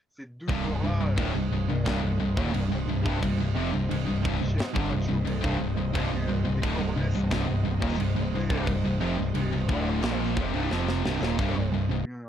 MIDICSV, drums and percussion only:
0, 0, Header, 1, 2, 480
1, 0, Start_track
1, 0, Key_signature, -3, "minor"
1, 0, Tempo, 680272
1, 354, Time_signature, 4, 2, 24, 8
1, 8507, End_track
2, 0, Start_track
2, 0, Title_t, "Drums"
2, 347, Note_on_c, 9, 49, 66
2, 348, Note_on_c, 9, 36, 116
2, 418, Note_off_c, 9, 49, 0
2, 419, Note_off_c, 9, 36, 0
2, 830, Note_on_c, 9, 49, 70
2, 831, Note_on_c, 9, 36, 119
2, 900, Note_off_c, 9, 49, 0
2, 901, Note_off_c, 9, 36, 0
2, 1313, Note_on_c, 9, 36, 96
2, 1314, Note_on_c, 9, 49, 59
2, 1323, Note_on_c, 9, 38, 100
2, 1384, Note_off_c, 9, 36, 0
2, 1385, Note_off_c, 9, 49, 0
2, 1393, Note_off_c, 9, 38, 0
2, 1674, Note_on_c, 9, 36, 108
2, 1744, Note_off_c, 9, 36, 0
2, 1793, Note_on_c, 9, 49, 61
2, 1864, Note_off_c, 9, 49, 0
2, 2157, Note_on_c, 9, 36, 100
2, 2228, Note_off_c, 9, 36, 0
2, 2277, Note_on_c, 9, 36, 101
2, 2284, Note_on_c, 9, 49, 73
2, 2347, Note_off_c, 9, 36, 0
2, 2355, Note_off_c, 9, 49, 0
2, 2760, Note_on_c, 9, 49, 69
2, 2830, Note_off_c, 9, 49, 0
2, 2999, Note_on_c, 9, 36, 114
2, 3070, Note_off_c, 9, 36, 0
2, 3240, Note_on_c, 9, 49, 55
2, 3248, Note_on_c, 9, 38, 98
2, 3310, Note_off_c, 9, 49, 0
2, 3319, Note_off_c, 9, 38, 0
2, 3359, Note_on_c, 9, 36, 112
2, 3429, Note_off_c, 9, 36, 0
2, 3719, Note_on_c, 9, 49, 57
2, 3790, Note_off_c, 9, 49, 0
2, 3839, Note_on_c, 9, 36, 106
2, 3909, Note_off_c, 9, 36, 0
2, 4200, Note_on_c, 9, 36, 114
2, 4203, Note_on_c, 9, 49, 69
2, 4270, Note_off_c, 9, 36, 0
2, 4274, Note_off_c, 9, 49, 0
2, 4681, Note_on_c, 9, 36, 120
2, 4684, Note_on_c, 9, 49, 68
2, 4751, Note_off_c, 9, 36, 0
2, 4755, Note_off_c, 9, 49, 0
2, 5159, Note_on_c, 9, 49, 56
2, 5160, Note_on_c, 9, 36, 103
2, 5168, Note_on_c, 9, 38, 101
2, 5230, Note_off_c, 9, 36, 0
2, 5230, Note_off_c, 9, 49, 0
2, 5238, Note_off_c, 9, 38, 0
2, 5519, Note_on_c, 9, 36, 108
2, 5590, Note_off_c, 9, 36, 0
2, 5643, Note_on_c, 9, 49, 61
2, 5714, Note_off_c, 9, 49, 0
2, 5999, Note_on_c, 9, 36, 102
2, 6069, Note_off_c, 9, 36, 0
2, 6119, Note_on_c, 9, 36, 101
2, 6121, Note_on_c, 9, 49, 71
2, 6190, Note_off_c, 9, 36, 0
2, 6191, Note_off_c, 9, 49, 0
2, 6595, Note_on_c, 9, 49, 66
2, 6666, Note_off_c, 9, 49, 0
2, 6838, Note_on_c, 9, 36, 123
2, 6908, Note_off_c, 9, 36, 0
2, 7074, Note_on_c, 9, 49, 57
2, 7083, Note_on_c, 9, 38, 103
2, 7145, Note_off_c, 9, 49, 0
2, 7153, Note_off_c, 9, 38, 0
2, 7316, Note_on_c, 9, 36, 100
2, 7386, Note_off_c, 9, 36, 0
2, 7559, Note_on_c, 9, 38, 64
2, 7630, Note_off_c, 9, 38, 0
2, 7680, Note_on_c, 9, 38, 70
2, 7751, Note_off_c, 9, 38, 0
2, 7801, Note_on_c, 9, 38, 95
2, 7871, Note_off_c, 9, 38, 0
2, 7924, Note_on_c, 9, 38, 91
2, 7995, Note_off_c, 9, 38, 0
2, 8036, Note_on_c, 9, 36, 115
2, 8038, Note_on_c, 9, 49, 61
2, 8106, Note_off_c, 9, 36, 0
2, 8109, Note_off_c, 9, 49, 0
2, 8507, End_track
0, 0, End_of_file